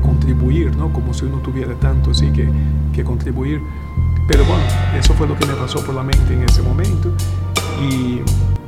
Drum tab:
CC |------|------|x-----|------|
HH |------|------|-xxxxx|xxxxxx|
SD |------|------|---r--|---r--|
BD |------|------|o-o--o|o-----|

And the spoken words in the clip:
contribuir, ¿no? Como si uno tuviera tanto así que, que contribuir. Pero bueno, eso fue lo que me pasó por la mente en ese momento. Y,